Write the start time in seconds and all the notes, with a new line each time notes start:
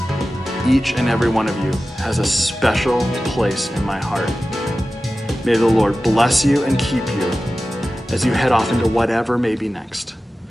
Already playing: F#4 C#5 E5 B5
0.09 F#1 F#3 A3 C#4 E4 G#4, cross-stick, closed hi-hat
0.21 kick, snare, closed hi-hat, ride
0.34 F#2, closed hi-hat
0.45 F#3 A3 C#4 E4 A4, muted slap bass stroke, snare, open hi-hat, ride
0.59 F#2, cross-stick, closed hi-hat
0.72 kick, closed hi-hat, ride
0.85 muted slap bass stroke, closed hi-hat
0.97 F#1 F#3 A3 C#4 E4 G#4, open hi-hat, ride
1.11 closed hi-hat
1.22 kick, snare, closed hi-hat, ride
1.36 F#3 A3 C#4 E4 G#4, closed hi-hat
1.48 D#3, open hi-hat, ride
1.61 F#1, closed hi-hat
1.73 E2 E3 B4 D#5 G#5, kick, closed hi-hat, crash, ride, cabasa
1.87 closed hi-hat, cabasa
1.98 E2, open hi-hat, ride
2.12 E1, cross-stick, closed hi-hat, cabasa
2.24 kick, snare, closed hi-hat, ride, cabasa
2.37 E2, closed hi-hat, cabasa
2.49 muted slap bass stroke, open hi-hat, ride
2.63 E2, cross-stick, closed hi-hat, cabasa
2.75 F#3 B3 D#4 E4 G#4, kick, closed hi-hat, ride, cabasa
2.88 closed hi-hat, cabasa
3.00 B1, open hi-hat, ride
3.13 F#3 B3 D#4 E4 G#4, closed hi-hat, cabasa
3.25 kick, snare, closed hi-hat, ride, cabasa
3.39 B1, closed hi-hat, cabasa
3.51 open hi-hat, ride
3.65 closed hi-hat, cabasa
3.76 A1 A3 B3 C#4 E4 A4 C#5 G#5, kick, closed hi-hat, ride, cabasa
3.90 closed hi-hat, cabasa
4.02 A1, open hi-hat, ride
4.15 A2 A3 B3 C#4 E4 G#4, cross-stick, closed hi-hat, cabasa
4.28 kick, snare, closed hi-hat, ride, cabasa
4.42 A1, closed hi-hat, cabasa
4.52 A3 B3 C#4 E4 A4, muted slap bass stroke, snare, open hi-hat, ride
4.67 A1, cross-stick, closed hi-hat, cabasa
4.78 kick, closed hi-hat, ride, cabasa
4.91 muted slap bass stroke, closed hi-hat, cabasa
5.04 A2, open hi-hat, ride
5.17 closed hi-hat, cabasa
5.29 kick, snare, closed hi-hat, ride, cabasa
5.43 closed hi-hat, cabasa
5.53 F#3 B3 C#4 D#4 A4 B4 D#5 A5, muted slap bass stroke, open hi-hat, ride
5.68 B1, closed hi-hat, cabasa
5.80 B1, kick, closed hi-hat, ride, cabasa
5.94 closed hi-hat, cabasa
6.05 B1, open hi-hat, ride
6.19 B2, cross-stick, closed hi-hat, cabasa
6.31 kick, snare, closed hi-hat, ride, cabasa
6.44 B1, closed hi-hat, cabasa
6.56 muted slap bass stroke, open hi-hat, ride
6.70 B1, cross-stick, closed hi-hat, cabasa
6.81 F#3 B3 C#4 D#4 A4, kick, closed hi-hat, ride, cabasa
6.95 closed hi-hat, cabasa
7.07 A2, open hi-hat, ride
7.20 F#3 B3 C#4 D#4 A4, closed hi-hat, cabasa
7.32 kick, snare, closed hi-hat, ride, cabasa
7.46 A1, closed hi-hat, cabasa
7.58 open hi-hat, ride
7.71 closed hi-hat, cabasa
7.83 F#2 F#3 A3 C#4 E4 F#4 A4 C#5 E5, kick, closed hi-hat, ride, cabasa
7.97 closed hi-hat, cabasa
8.09 F#2, open hi-hat, ride
8.21 F#1 F#3 A3 C#4 E4 G#4, cross-stick, closed hi-hat, cabasa
8.34 kick, snare, closed hi-hat, ride, cabasa
8.48 F#2, closed hi-hat, cabasa
8.59 F#3 A3 C#4 E4 A4, muted slap bass stroke, snare, open hi-hat, ride
8.73 F#2, cross-stick, closed hi-hat, cabasa
8.84 kick, closed hi-hat, ride, cabasa
8.98 E2, closed hi-hat, cabasa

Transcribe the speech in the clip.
Each and every one of you has a special place in my heart. May the Lord bless you and keep you as you head off into whatever may be next.